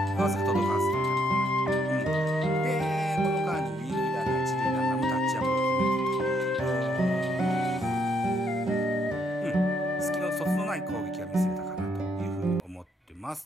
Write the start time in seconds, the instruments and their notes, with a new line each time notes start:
Already playing: nylon-string guitar G2, flute A5
0.16 nylon-string guitar G3, flute G5
0.36 flute A5
0.54 nylon-string guitar G3 F4, flute B5
0.93 nylon-string guitar C3, flute C6
1.30 nylon-string guitar G3
1.67 nylon-string guitar G3 D#4, flute D5
2.04 nylon-string guitar D#3, flute D#5
2.43 nylon-string guitar G3, flute F5
2.80 nylon-string guitar D#4, flute G5
3.17 nylon-string guitar G3
3.53 nylon-string guitar D#4
3.89 nylon-string guitar G3, flute A5
4.26 nylon-string guitar C3
4.65 nylon-string guitar C4
5.03 nylon-string guitar D#4, flute A#5
5.41 nylon-string guitar C4, flute C6
5.79 nylon-string guitar G3
6.20 nylon-string guitar D#4, flute C5
6.58 nylon-string guitar C3, flute D5
6.98 nylon-string guitar F#3, flute D#5
7.39 nylon-string guitar F#3 D4, flute F#5
7.81 nylon-string guitar A#2, flute G5
8.24 nylon-string guitar G3
8.47 flute F5
8.67 nylon-string guitar G3 D4, flute D#5
9.11 nylon-string guitar D3, flute D5
9.54 nylon-string guitar F#3
9.99 nylon-string guitar D4
10.45 nylon-string guitar F#3
10.89 nylon-string guitar D4
11.34 nylon-string guitar F#3
11.78 nylon-string guitar G2
12.00 nylon-string guitar D4
12.20 nylon-string guitar G3
12.42 nylon-string guitar F3